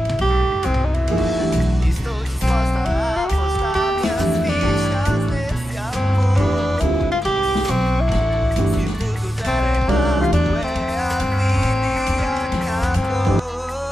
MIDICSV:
0, 0, Header, 1, 6, 480
1, 0, Start_track
1, 0, Tempo, 439560
1, 1194, Time_signature, 4, 2, 24, 8
1, 14628, End_track
2, 0, Start_track
2, 0, Title_t, "Tenor saxophone"
2, 0, Program_c, 0, 66
2, 0, Note_on_c, 0, 64, 77
2, 223, Note_off_c, 0, 64, 0
2, 230, Note_on_c, 0, 67, 91
2, 711, Note_on_c, 0, 60, 80
2, 728, Note_off_c, 0, 67, 0
2, 926, Note_on_c, 0, 63, 60
2, 942, Note_off_c, 0, 60, 0
2, 1028, Note_on_c, 0, 64, 92
2, 1044, Note_off_c, 0, 63, 0
2, 1998, Note_off_c, 0, 64, 0
2, 2645, Note_on_c, 0, 60, 76
2, 3120, Note_on_c, 0, 64, 86
2, 3136, Note_off_c, 0, 60, 0
2, 3452, Note_on_c, 0, 65, 86
2, 3469, Note_off_c, 0, 64, 0
2, 3547, Note_on_c, 0, 66, 66
2, 3564, Note_off_c, 0, 65, 0
2, 3596, Note_on_c, 0, 67, 86
2, 3612, Note_off_c, 0, 66, 0
2, 4080, Note_off_c, 0, 67, 0
2, 4093, Note_on_c, 0, 67, 98
2, 4410, Note_on_c, 0, 64, 82
2, 4427, Note_off_c, 0, 67, 0
2, 4901, Note_on_c, 0, 62, 83
2, 4917, Note_off_c, 0, 64, 0
2, 5856, Note_off_c, 0, 62, 0
2, 6503, Note_on_c, 0, 60, 75
2, 6955, Note_on_c, 0, 62, 82
2, 6971, Note_off_c, 0, 60, 0
2, 7431, Note_on_c, 0, 64, 83
2, 7448, Note_off_c, 0, 62, 0
2, 7763, Note_off_c, 0, 64, 0
2, 7770, Note_on_c, 0, 65, 82
2, 7839, Note_off_c, 0, 65, 0
2, 7917, Note_on_c, 0, 67, 91
2, 8409, Note_on_c, 0, 60, 85
2, 8425, Note_off_c, 0, 67, 0
2, 8743, Note_on_c, 0, 64, 88
2, 8759, Note_off_c, 0, 60, 0
2, 9693, Note_off_c, 0, 64, 0
2, 10342, Note_on_c, 0, 60, 86
2, 10801, Note_on_c, 0, 62, 86
2, 10817, Note_off_c, 0, 60, 0
2, 11141, Note_on_c, 0, 65, 89
2, 11157, Note_off_c, 0, 62, 0
2, 11275, Note_off_c, 0, 65, 0
2, 11282, Note_on_c, 0, 62, 81
2, 11582, Note_off_c, 0, 62, 0
2, 11620, Note_on_c, 0, 60, 82
2, 14115, Note_off_c, 0, 60, 0
2, 14159, Note_on_c, 0, 60, 75
2, 14628, Note_off_c, 0, 60, 0
2, 14628, End_track
3, 0, Start_track
3, 0, Title_t, "Upright piano"
3, 0, Program_c, 1, 0
3, 1196, Note_on_c, 1, 53, 52
3, 1202, Note_on_c, 1, 58, 50
3, 1205, Note_on_c, 1, 63, 46
3, 1207, Note_on_c, 1, 68, 59
3, 1489, Note_off_c, 1, 53, 0
3, 1492, Note_off_c, 1, 58, 0
3, 1494, Note_off_c, 1, 63, 0
3, 1495, Note_off_c, 1, 68, 0
3, 1514, Note_on_c, 1, 52, 54
3, 1522, Note_on_c, 1, 57, 52
3, 1528, Note_on_c, 1, 62, 50
3, 1535, Note_on_c, 1, 67, 58
3, 1934, Note_off_c, 1, 52, 0
3, 1938, Note_off_c, 1, 57, 0
3, 1942, Note_off_c, 1, 62, 0
3, 1945, Note_off_c, 1, 67, 0
3, 4568, Note_on_c, 1, 52, 61
3, 4575, Note_on_c, 1, 57, 53
3, 4581, Note_on_c, 1, 67, 65
3, 4584, Note_on_c, 1, 62, 53
3, 5028, Note_off_c, 1, 52, 0
3, 5036, Note_off_c, 1, 57, 0
3, 5039, Note_off_c, 1, 62, 0
3, 5045, Note_on_c, 1, 52, 55
3, 5048, Note_off_c, 1, 67, 0
3, 5053, Note_on_c, 1, 57, 54
3, 5056, Note_on_c, 1, 62, 49
3, 5064, Note_on_c, 1, 67, 61
3, 5338, Note_off_c, 1, 52, 0
3, 5342, Note_off_c, 1, 57, 0
3, 5344, Note_off_c, 1, 62, 0
3, 5348, Note_off_c, 1, 67, 0
3, 5534, Note_on_c, 1, 52, 46
3, 5537, Note_on_c, 1, 57, 44
3, 5543, Note_on_c, 1, 62, 45
3, 5551, Note_on_c, 1, 67, 51
3, 5823, Note_off_c, 1, 52, 0
3, 5825, Note_off_c, 1, 57, 0
3, 5827, Note_off_c, 1, 62, 0
3, 5831, Note_off_c, 1, 67, 0
3, 6962, Note_on_c, 1, 52, 47
3, 6973, Note_on_c, 1, 57, 44
3, 6973, Note_on_c, 1, 62, 49
3, 6979, Note_on_c, 1, 67, 52
3, 7256, Note_off_c, 1, 52, 0
3, 7262, Note_off_c, 1, 57, 0
3, 7262, Note_off_c, 1, 62, 0
3, 7265, Note_off_c, 1, 67, 0
3, 7444, Note_on_c, 1, 50, 51
3, 7451, Note_on_c, 1, 55, 50
3, 7455, Note_on_c, 1, 60, 45
3, 7466, Note_on_c, 1, 65, 55
3, 7737, Note_off_c, 1, 50, 0
3, 7741, Note_off_c, 1, 55, 0
3, 7743, Note_off_c, 1, 60, 0
3, 7748, Note_off_c, 1, 65, 0
3, 9358, Note_on_c, 1, 52, 58
3, 9369, Note_on_c, 1, 57, 56
3, 9370, Note_on_c, 1, 62, 52
3, 9370, Note_on_c, 1, 67, 65
3, 9652, Note_off_c, 1, 52, 0
3, 9658, Note_off_c, 1, 57, 0
3, 9658, Note_off_c, 1, 62, 0
3, 9658, Note_off_c, 1, 67, 0
3, 10789, Note_on_c, 1, 51, 65
3, 10795, Note_on_c, 1, 56, 58
3, 10802, Note_on_c, 1, 61, 59
3, 10805, Note_on_c, 1, 66, 72
3, 11086, Note_off_c, 1, 51, 0
3, 11089, Note_off_c, 1, 56, 0
3, 11092, Note_off_c, 1, 61, 0
3, 11094, Note_off_c, 1, 66, 0
3, 11106, Note_on_c, 1, 52, 63
3, 11115, Note_on_c, 1, 57, 61
3, 11120, Note_on_c, 1, 62, 59
3, 11127, Note_on_c, 1, 67, 71
3, 11528, Note_off_c, 1, 52, 0
3, 11533, Note_off_c, 1, 57, 0
3, 11535, Note_off_c, 1, 62, 0
3, 11539, Note_off_c, 1, 67, 0
3, 14473, Note_on_c, 1, 41, 58
3, 14481, Note_on_c, 1, 52, 61
3, 14489, Note_on_c, 1, 57, 55
3, 14492, Note_on_c, 1, 62, 58
3, 14495, Note_on_c, 1, 67, 73
3, 14628, Note_off_c, 1, 41, 0
3, 14628, Note_off_c, 1, 52, 0
3, 14628, Note_off_c, 1, 57, 0
3, 14628, Note_off_c, 1, 62, 0
3, 14628, Note_off_c, 1, 67, 0
3, 14628, End_track
4, 0, Start_track
4, 0, Title_t, "Upright bass"
4, 0, Program_c, 2, 32
4, 0, Note_on_c, 2, 33, 75
4, 209, Note_off_c, 2, 33, 0
4, 215, Note_on_c, 2, 35, 75
4, 526, Note_off_c, 2, 35, 0
4, 717, Note_on_c, 2, 36, 80
4, 1182, Note_off_c, 2, 36, 0
4, 1197, Note_on_c, 2, 31, 71
4, 1663, Note_off_c, 2, 31, 0
4, 1680, Note_on_c, 2, 35, 83
4, 2146, Note_off_c, 2, 35, 0
4, 2157, Note_on_c, 2, 36, 78
4, 2625, Note_off_c, 2, 36, 0
4, 2639, Note_on_c, 2, 35, 88
4, 3107, Note_off_c, 2, 35, 0
4, 3123, Note_on_c, 2, 36, 76
4, 3426, Note_off_c, 2, 36, 0
4, 3613, Note_on_c, 2, 38, 81
4, 4075, Note_off_c, 2, 38, 0
4, 4095, Note_on_c, 2, 40, 78
4, 4556, Note_off_c, 2, 40, 0
4, 4564, Note_on_c, 2, 41, 86
4, 5030, Note_off_c, 2, 41, 0
4, 5057, Note_on_c, 2, 43, 68
4, 5517, Note_off_c, 2, 43, 0
4, 5539, Note_on_c, 2, 45, 72
4, 5998, Note_off_c, 2, 45, 0
4, 6009, Note_on_c, 2, 47, 78
4, 6473, Note_off_c, 2, 47, 0
4, 6481, Note_on_c, 2, 43, 77
4, 6948, Note_off_c, 2, 43, 0
4, 6967, Note_on_c, 2, 41, 68
4, 7431, Note_off_c, 2, 41, 0
4, 7440, Note_on_c, 2, 38, 81
4, 7907, Note_off_c, 2, 38, 0
4, 7919, Note_on_c, 2, 36, 71
4, 8386, Note_off_c, 2, 36, 0
4, 8397, Note_on_c, 2, 35, 87
4, 8865, Note_off_c, 2, 35, 0
4, 8883, Note_on_c, 2, 33, 75
4, 9343, Note_off_c, 2, 33, 0
4, 9350, Note_on_c, 2, 31, 80
4, 9820, Note_off_c, 2, 31, 0
4, 9827, Note_on_c, 2, 33, 78
4, 10298, Note_off_c, 2, 33, 0
4, 10317, Note_on_c, 2, 35, 75
4, 10783, Note_off_c, 2, 35, 0
4, 10788, Note_on_c, 2, 36, 75
4, 11257, Note_off_c, 2, 36, 0
4, 11269, Note_on_c, 2, 40, 84
4, 11575, Note_off_c, 2, 40, 0
4, 11743, Note_on_c, 2, 41, 72
4, 12213, Note_off_c, 2, 41, 0
4, 12233, Note_on_c, 2, 43, 82
4, 12698, Note_off_c, 2, 43, 0
4, 12710, Note_on_c, 2, 45, 69
4, 13014, Note_off_c, 2, 45, 0
4, 13189, Note_on_c, 2, 40, 81
4, 13655, Note_off_c, 2, 40, 0
4, 13673, Note_on_c, 2, 41, 78
4, 14137, Note_off_c, 2, 41, 0
4, 14146, Note_on_c, 2, 43, 84
4, 14613, Note_off_c, 2, 43, 0
4, 14628, End_track
5, 0, Start_track
5, 0, Title_t, "Muted upright bass strokes"
5, 544, Note_on_c, 9, 29, 35
5, 654, Note_off_c, 9, 29, 0
5, 3451, Note_on_c, 9, 29, 35
5, 3560, Note_off_c, 9, 29, 0
5, 11595, Note_on_c, 9, 29, 35
5, 11705, Note_off_c, 9, 29, 0
5, 13036, Note_on_c, 9, 29, 35
5, 13145, Note_off_c, 9, 29, 0
5, 14628, End_track
6, 0, Start_track
6, 0, Title_t, "Drums"
6, 55, Note_on_c, 9, 51, 40
6, 164, Note_off_c, 9, 51, 0
6, 203, Note_on_c, 9, 51, 56
6, 313, Note_off_c, 9, 51, 0
6, 686, Note_on_c, 9, 44, 48
6, 686, Note_on_c, 9, 51, 63
6, 795, Note_off_c, 9, 44, 0
6, 795, Note_off_c, 9, 51, 0
6, 1031, Note_on_c, 9, 51, 39
6, 1140, Note_off_c, 9, 51, 0
6, 1174, Note_on_c, 9, 51, 62
6, 1283, Note_off_c, 9, 51, 0
6, 1662, Note_on_c, 9, 44, 56
6, 1662, Note_on_c, 9, 51, 60
6, 1771, Note_off_c, 9, 44, 0
6, 1771, Note_off_c, 9, 51, 0
6, 1988, Note_on_c, 9, 51, 38
6, 2098, Note_off_c, 9, 51, 0
6, 2140, Note_on_c, 9, 51, 60
6, 2250, Note_off_c, 9, 51, 0
6, 2467, Note_on_c, 9, 51, 39
6, 2577, Note_off_c, 9, 51, 0
6, 2631, Note_on_c, 9, 44, 58
6, 2631, Note_on_c, 9, 51, 60
6, 2740, Note_off_c, 9, 44, 0
6, 2740, Note_off_c, 9, 51, 0
6, 3118, Note_on_c, 9, 51, 58
6, 3228, Note_off_c, 9, 51, 0
6, 3596, Note_on_c, 9, 44, 50
6, 3596, Note_on_c, 9, 51, 59
6, 3705, Note_off_c, 9, 44, 0
6, 3705, Note_off_c, 9, 51, 0
6, 3917, Note_on_c, 9, 51, 44
6, 4026, Note_off_c, 9, 51, 0
6, 4082, Note_on_c, 9, 51, 51
6, 4191, Note_off_c, 9, 51, 0
6, 4402, Note_on_c, 9, 51, 66
6, 4407, Note_on_c, 9, 38, 69
6, 4511, Note_off_c, 9, 51, 0
6, 4516, Note_off_c, 9, 38, 0
6, 4556, Note_on_c, 9, 44, 51
6, 4665, Note_off_c, 9, 44, 0
6, 4725, Note_on_c, 9, 38, 26
6, 4834, Note_off_c, 9, 38, 0
6, 4880, Note_on_c, 9, 51, 39
6, 4882, Note_on_c, 9, 38, 39
6, 4990, Note_off_c, 9, 51, 0
6, 4991, Note_off_c, 9, 38, 0
6, 5033, Note_on_c, 9, 51, 51
6, 5142, Note_off_c, 9, 51, 0
6, 5517, Note_on_c, 9, 44, 60
6, 5517, Note_on_c, 9, 51, 56
6, 5626, Note_off_c, 9, 44, 0
6, 5626, Note_off_c, 9, 51, 0
6, 5994, Note_on_c, 9, 51, 53
6, 6103, Note_off_c, 9, 51, 0
6, 6475, Note_on_c, 9, 44, 46
6, 6475, Note_on_c, 9, 51, 57
6, 6584, Note_off_c, 9, 44, 0
6, 6584, Note_off_c, 9, 51, 0
6, 6796, Note_on_c, 9, 51, 39
6, 6905, Note_off_c, 9, 51, 0
6, 6959, Note_on_c, 9, 51, 53
6, 7069, Note_off_c, 9, 51, 0
6, 7431, Note_on_c, 9, 44, 49
6, 7431, Note_on_c, 9, 51, 56
6, 7540, Note_off_c, 9, 44, 0
6, 7540, Note_off_c, 9, 51, 0
6, 7769, Note_on_c, 9, 51, 38
6, 7879, Note_off_c, 9, 51, 0
6, 7916, Note_on_c, 9, 51, 60
6, 8025, Note_off_c, 9, 51, 0
6, 8248, Note_on_c, 9, 38, 52
6, 8357, Note_off_c, 9, 38, 0
6, 8389, Note_on_c, 9, 44, 58
6, 8389, Note_on_c, 9, 51, 58
6, 8498, Note_off_c, 9, 44, 0
6, 8498, Note_off_c, 9, 51, 0
6, 8862, Note_on_c, 9, 51, 57
6, 8867, Note_on_c, 9, 38, 37
6, 8971, Note_off_c, 9, 51, 0
6, 8976, Note_off_c, 9, 38, 0
6, 9196, Note_on_c, 9, 36, 46
6, 9305, Note_off_c, 9, 36, 0
6, 9346, Note_on_c, 9, 44, 56
6, 9346, Note_on_c, 9, 51, 64
6, 9455, Note_off_c, 9, 44, 0
6, 9455, Note_off_c, 9, 51, 0
6, 9516, Note_on_c, 9, 38, 25
6, 9625, Note_off_c, 9, 38, 0
6, 9680, Note_on_c, 9, 51, 42
6, 9682, Note_on_c, 9, 38, 41
6, 9789, Note_off_c, 9, 51, 0
6, 9791, Note_off_c, 9, 38, 0
6, 9833, Note_on_c, 9, 51, 59
6, 9942, Note_off_c, 9, 51, 0
6, 10314, Note_on_c, 9, 44, 50
6, 10314, Note_on_c, 9, 51, 60
6, 10423, Note_off_c, 9, 44, 0
6, 10423, Note_off_c, 9, 51, 0
6, 10640, Note_on_c, 9, 51, 45
6, 10749, Note_off_c, 9, 51, 0
6, 10800, Note_on_c, 9, 51, 54
6, 10909, Note_off_c, 9, 51, 0
6, 11276, Note_on_c, 9, 44, 58
6, 11276, Note_on_c, 9, 51, 61
6, 11385, Note_off_c, 9, 44, 0
6, 11385, Note_off_c, 9, 51, 0
6, 11602, Note_on_c, 9, 51, 42
6, 11711, Note_off_c, 9, 51, 0
6, 11745, Note_on_c, 9, 51, 52
6, 11854, Note_off_c, 9, 51, 0
6, 12226, Note_on_c, 9, 44, 49
6, 12226, Note_on_c, 9, 51, 65
6, 12335, Note_off_c, 9, 44, 0
6, 12335, Note_off_c, 9, 51, 0
6, 12549, Note_on_c, 9, 51, 43
6, 12658, Note_off_c, 9, 51, 0
6, 12698, Note_on_c, 9, 51, 62
6, 12807, Note_off_c, 9, 51, 0
6, 13173, Note_on_c, 9, 44, 54
6, 13173, Note_on_c, 9, 51, 63
6, 13283, Note_off_c, 9, 44, 0
6, 13283, Note_off_c, 9, 51, 0
6, 13501, Note_on_c, 9, 51, 43
6, 13610, Note_off_c, 9, 51, 0
6, 13670, Note_on_c, 9, 51, 55
6, 13675, Note_on_c, 9, 38, 34
6, 13779, Note_off_c, 9, 51, 0
6, 13785, Note_off_c, 9, 38, 0
6, 13993, Note_on_c, 9, 36, 47
6, 14102, Note_off_c, 9, 36, 0
6, 14132, Note_on_c, 9, 44, 50
6, 14132, Note_on_c, 9, 51, 64
6, 14242, Note_off_c, 9, 44, 0
6, 14242, Note_off_c, 9, 51, 0
6, 14465, Note_on_c, 9, 51, 39
6, 14575, Note_off_c, 9, 51, 0
6, 14628, End_track
0, 0, End_of_file